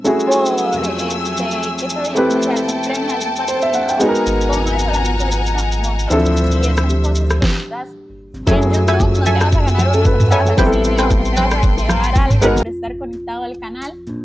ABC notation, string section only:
X:1
M:4/4
L:1/8
Q:"Swing 16ths" 1/4=114
K:Alyd
V:1 name="String section"
[F,A,ge']8 | [A,A=ga]6- [A,Aga] [f^g^a]- | [fg^a]6- [fga] [=cee']- | [=cee']4 z4 |
g8 | [A=g=c']6- [Agc'] [f^g^a] |]